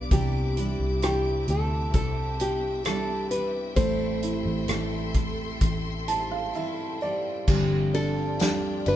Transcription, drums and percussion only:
0.11 kick medium
0.11 closed hi-hat medium
0.57 closed hi-hat medium
1.02 cross-stick medium
1.02 closed hi-hat medium
1.48 closed hi-hat medium
1.94 kick medium
1.94 closed hi-hat medium
2.40 closed hi-hat medium
2.85 cross-stick loud
2.85 closed hi-hat medium
3.31 closed hi-hat medium
3.76 kick medium
3.76 closed hi-hat medium
4.23 closed hi-hat medium
4.68 cross-stick medium
4.68 closed hi-hat medium
5.14 kick medium
5.14 closed hi-hat medium
5.61 kick medium
5.61 closed hi-hat medium
6.08 closed hi-hat medium
7.48 kick medium
7.48 crash medium
7.48 tambourine soft
7.94 ride medium
7.94 tambourine soft
8.40 snare loud
8.40 ride medium
8.40 tambourine medium
8.86 ride medium
8.86 tambourine soft

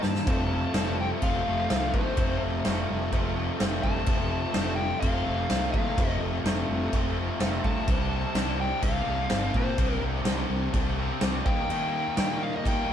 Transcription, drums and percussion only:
0.03 snare loud
0.15 snare medium
0.27 kick loud
0.27 crash medium
0.74 snare loud
0.74 crash medium
1.22 kick loud
1.22 crash medium
1.70 snare loud
1.70 crash medium
1.94 kick medium
2.17 kick loud
2.17 crash medium
2.65 snare loud
2.65 crash medium
3.12 kick medium
3.12 crash medium
3.60 snare loud
3.60 crash medium
3.83 kick medium
4.06 kick loud
4.06 crash medium
4.54 snare loud
4.54 crash medium
5.02 kick medium
5.02 crash medium
5.50 snare loud
5.50 crash medium
5.74 kick medium
5.98 kick loud
5.98 crash medium
6.46 snare loud
6.46 crash medium
6.93 kick loud
6.93 crash medium
7.41 snare loud
7.41 crash medium
7.64 kick medium
7.88 kick loud
7.88 crash medium
8.35 snare loud
8.35 crash medium
8.82 kick medium
8.82 crash medium
9.30 snare loud
9.30 crash medium
9.54 kick medium
9.78 kick loud
9.78 crash medium
10.25 snare loud
10.25 crash medium
10.74 kick medium
10.74 crash medium
11.21 snare loud
11.21 crash medium
11.46 kick loud
11.70 crash medium
12.17 snare loud
12.17 crash medium
12.65 kick medium
12.65 crash medium

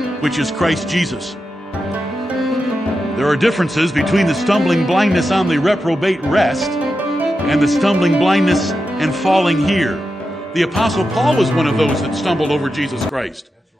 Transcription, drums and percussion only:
0.05 frame drum medium
0.61 frame drum medium
1.16 frame drum soft
1.36 frame drum soft
1.73 frame drum medium
2.31 frame drum medium
2.86 frame drum medium
3.42 frame drum medium
3.98 frame drum medium
4.55 frame drum medium
5.12 frame drum medium
5.69 frame drum medium
6.26 frame drum medium
6.82 frame drum medium
7.39 frame drum medium
7.95 frame drum medium
8.51 frame drum medium
9.06 frame drum medium
9.63 frame drum medium
10.00 frame drum soft
10.20 frame drum medium
10.58 frame drum soft
10.76 riq medium
10.76 frame drum medium
11.15 riq soft
11.32 riq soft
11.32 frame drum medium
11.70 riq soft
11.88 riq medium
11.88 frame drum medium
12.26 riq soft
12.45 riq soft
12.45 frame drum medium
12.82 riq soft
13.01 riq medium
13.01 frame drum medium

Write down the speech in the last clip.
which is Christ Jesus. There are differences between the stumbling blindness on the reprobate rest and the stumbling blindness and falling here. The apostle Paul was one of those that stumbled over Jesus Christ.